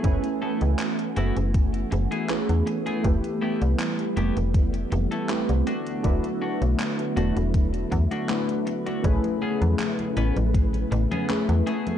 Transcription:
Already playing: E3 A3 B3 E4 F#4 G#4
0.03 F#1 A3 C#4 E4 B4 G#5, kick, closed hi-hat
0.24 closed hi-hat
0.42 A3 B3 E4 A4
0.61 C#2, closed hi-hat
0.79 clap, closed hi-hat
0.99 closed hi-hat
1.16 F#1 A3 B3 E4 F#4, closed hi-hat
1.37 F#1, closed hi-hat
1.54 kick, closed hi-hat
1.74 closed hi-hat
1.92 F#1, muted clean electric guitar stroke, closed hi-hat
2.11 A3 B3 E4 G#4, closed hi-hat
2.29 A3 C#4 E4 G#4 B4, clap, closed hi-hat
2.49 E2, closed hi-hat
2.67 muted clean electric guitar stroke, closed hi-hat
2.86 A3 B3 E4 G#4, closed hi-hat
3.03 F1 G3 A3 E4 G4 B4, kick, closed hi-hat
3.24 closed hi-hat
3.42 A3 B3 E4 G4
3.62 C2, closed hi-hat
3.80 clap, closed hi-hat
3.99 closed hi-hat
4.17 F1 A3 B3 E4 G4, closed hi-hat
4.37 F1, closed hi-hat
4.54 kick, closed hi-hat
4.74 closed hi-hat
4.92 F1, muted clean electric guitar stroke, closed hi-hat
5.11 A3 B3 E4 A4, closed hi-hat
5.29 A3 C4 E4 G4 B4, clap, closed hi-hat
5.49 C2, closed hi-hat
5.66 D3 F#3 A3 D4 E4 F#4, closed hi-hat
5.87 closed hi-hat
6.03 E1 A3 D4 E4 F#4 B4, kick, closed hi-hat
6.24 closed hi-hat
6.42 A3 D4 F#4
6.62 B1, closed hi-hat
6.80 clap, closed hi-hat
6.99 closed hi-hat
7.16 E1 A3 D4 F#4, closed hi-hat
7.37 E1, closed hi-hat
7.54 kick, closed hi-hat
7.74 closed hi-hat
7.92 E2, muted clean electric guitar stroke, kick, closed hi-hat
8.11 A3 D4 F#4, closed hi-hat
8.29 A3 D4 E4 F#4 B4, clap, closed hi-hat
8.49 closed hi-hat
8.67 muted clean electric guitar stroke, closed hi-hat
8.86 A3 D4 F#4, closed hi-hat
9.03 A1 C#3 A3 C#4 E4 G#4 B4, kick, closed hi-hat, high conga
9.24 closed hi-hat, high conga
9.42 B3 C#4 G#4
9.62 E2, closed hi-hat, high conga
9.79 clap, closed hi-hat, high conga
9.99 closed hi-hat, high conga
10.17 A1 B3 C#4 B4, closed hi-hat
10.37 A1, closed hi-hat, high conga
10.54 kick, closed hi-hat, high conga
10.74 closed hi-hat, high conga
10.92 A1, muted clean electric guitar stroke, closed hi-hat
11.11 B3 C#4 G#4, closed hi-hat, high conga
11.29 A3 C#4 E4 G#4 B4, clap, closed hi-hat, high conga
11.49 E2, closed hi-hat, high conga
11.66 E3 A3 B3 E4 F#4 G#4, closed hi-hat
11.87 closed hi-hat, high conga

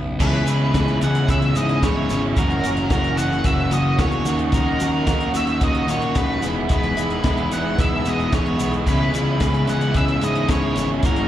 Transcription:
Already playing: B1 F#2 C#3 F#3 B3 C#4 F#4
0.19 C#2 C#3 E3 G#3 B3 C#4 E4 G#4 B4 C#5 G#5 B5 E6, kick, crash, shaker
0.47 C#2 C#3 E3 G#3 B3 C#4 E4 G#4, closed hi-hat, shaker
0.74 C#2 C#3 E3 G#3 B3 C#4 E4 G#4, kick, snare, closed hi-hat, shaker
0.88 closed hi-hat
1.01 C#2 C#3 E3 G#3 B3 C#4 E4 G#4 F#5, closed hi-hat, shaker
1.15 closed hi-hat, shaker
1.28 C#2 C#3 E3 G#3 B3 C#4 E4 G#4 E5, kick, closed hi-hat, shaker
1.42 closed hi-hat
1.55 G#2 C#3 E3 G#3 B3 C#4 E4 G#4 D#5, closed hi-hat, shaker
1.69 closed hi-hat
1.83 G#2 C#3 E3 G#3 B3 C#4 E4 G#4 C#5, kick, snare, closed hi-hat, shaker
2.09 G#1 C#3 E3 G#3 B3 C#4 E4 G#4, closed hi-hat, shaker
2.37 F#1 F#2 C#3 E3 A#3 C#4 F#4 A#4 F#5 A#5, kick, closed hi-hat, shaker
2.50 closed hi-hat
2.63 F#1 F#2 C#3 E3 A#3 C#4 F#4, closed hi-hat, shaker
2.77 closed hi-hat
2.90 F#1 F#2 C#3 E3 A#3 C#4 F#4 A#4, kick, snare, closed hi-hat, shaker
3.04 closed hi-hat
3.17 F#2 C#3 E3 A#3 C#4 F#4 F#5, closed hi-hat, shaker
3.32 shaker
3.44 F#1 F#2 C#3 E3 A#3 C#4 F#4 E5, kick, closed hi-hat, shaker
3.71 F#1 F#2 C#3 E3 A#3 C#4 F#4 D#5, closed hi-hat, shaker
3.99 E2 F#2 C#3 E3 A#3 C#4 F#4 C#5, kick, snare, closed hi-hat, shaker
4.12 closed hi-hat
4.25 D#2 D#3 F#3 A#3 C#4 D#4 F#4 A#4 A#5 D#6, closed hi-hat, shaker
4.39 closed hi-hat
4.52 D#2 D#3 F#3 A#3 C#4 D#4 F#4 A#4, kick, closed hi-hat, shaker
4.80 D#2 D#3 F#3 A#3 C#4 D#4 F#4 A#4, closed hi-hat, shaker
5.07 D#2 D#3 F#3 A#3 C#4 D#4 F#4 A#4, kick, snare, closed hi-hat, shaker
5.20 closed hi-hat
5.34 D#2 D#3 F#3 A#3 C#4 D#4 F#4 A#4 E5, closed hi-hat, shaker
5.47 closed hi-hat, shaker
5.61 D#2 D#3 F#3 A#3 C#4 D#4 F#4 A#4 D#5, kick, closed hi-hat, shaker
5.75 closed hi-hat
5.88 A#2 D#3 F#3 A#3 C#4 D#4 F#4 A#4 C#5, closed hi-hat, shaker
6.02 closed hi-hat
6.15 D#2 D#3 F#3 A#3 C#4 D#4 F#4 A#4 B4, kick, snare, closed hi-hat, shaker
6.42 E1 E2 B2 E3 G#3 B3 D#4 E4 G#4 B4 G#5 E6, closed hi-hat, shaker
6.69 E1 E2 B2 E3 G#3 B3 D#4 E4 G#4 B4, kick, closed hi-hat, shaker
6.83 closed hi-hat
6.97 E1 E2 B2 E3 G#3 B3 D#4 E4 G#4, closed hi-hat, shaker
7.10 closed hi-hat
7.24 E1 E2 B2 E3 G#3 B3 D#4 E4 G#4, kick, snare, closed hi-hat, shaker
7.37 closed hi-hat
7.51 E2 B2 E3 G#3 B3 D#4 E4 G#4 F#5, closed hi-hat, shaker
7.78 E1 E2 B2 E3 G#3 B3 D#4 E4 G#4 E5, kick, closed hi-hat, shaker
8.05 E1 E2 B2 E3 G#3 B3 D#4 E4 G#4, closed hi-hat, shaker
8.09 D#5
8.20 shaker
8.32 E1 E2 B2 E3 G#3 B3 D#4 E4 G#4 C#5, kick, snare, closed hi-hat, shaker
8.46 closed hi-hat
8.59 B1 E2 B2 E3 G#3 B3 D#4 E4 G#4, closed hi-hat, shaker
8.73 closed hi-hat, shaker
8.85 C#2 C#3 E3 G#3 B3 C#4 E4 G#4 B4 C#5, kick, crash, shaker
9.13 C#2 C#3 E3 G#3 B3 C#4 E4 G#4, closed hi-hat, shaker
9.40 C#2 C#3 E3 G#3 B3 C#4 E4 G#4, kick, snare, closed hi-hat, shaker
9.54 closed hi-hat
9.67 C#2 C#3 E3 G#3 B3 C#4 E4 G#4 F#5, closed hi-hat, shaker
9.81 closed hi-hat, shaker
9.94 C#2 C#3 E3 G#3 B3 C#4 E4 G#4 E5, kick, closed hi-hat, shaker
10.08 closed hi-hat
10.21 G#2 C#3 E3 G#3 B3 C#4 E4 G#4 D#5, closed hi-hat, shaker
10.35 closed hi-hat
10.49 G#2 C#3 E3 G#3 B3 C#4 E4 G#4 C#5, kick, snare, closed hi-hat, shaker
10.76 G#1 C#3 E3 G#3 B3 C#4 E4 G#4, closed hi-hat, shaker
11.03 F#1 F#2 C#3 E3 A#3 C#4 E4 F#4 A#4 F#5 A#5, kick, closed hi-hat, shaker
11.16 closed hi-hat

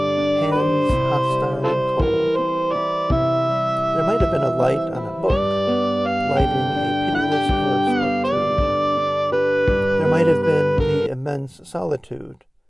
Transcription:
Already playing: G2 D3 G3 D4 G4 D5
0.17 D4
0.52 C5
0.56 G4
0.90 C3 E4, kick
1.30 G3
1.64 F4 A4 C5
1.99 E3 A#4, kick
2.36 C4 C5
2.72 E4 D5
3.10 C3 E4 E5, kick
3.49 G3
4.20 E3, kick
4.59 C4
4.95 E4
5.29 G2 G4 D5, kick
5.67 B3
6.06 F5
6.38 D3 G5, kick
6.76 D4
7.12 E4 G5
7.31 G4
7.49 G2 G4, kick
7.87 B3 F5
8.24 D5
8.58 D3, kick
8.97 D4
9.32 G4 B4
9.68 G2 G4, kick
10.05 B3
10.42 B4
10.77 D3 A#4, kick

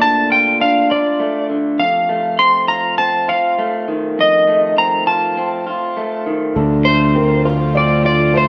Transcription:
Already playing: A#2 D3 A3 F4
0.00 D4 A5
0.30 F4 G5
0.60 D4 F5
0.90 F4 D5
1.20 A3
1.50 D3
1.79 F2 F5
2.09 A3
2.39 C4 C6
2.68 F4 A#5
2.98 C4 A5
3.28 F4 F5
3.59 A3
3.88 D#3
4.18 F2 D#5
4.47 A3
4.77 C4 A#5
5.07 F4 A5
5.37 C4
5.67 F4
5.97 A3
6.26 D#3
6.56 D2 D3 F3 A3 C4 F4 A4
6.85 A3 C5
7.15 C4 A#4
7.45 F4 C5
7.75 C4 D5
8.05 F4 D5
8.34 A3 C5

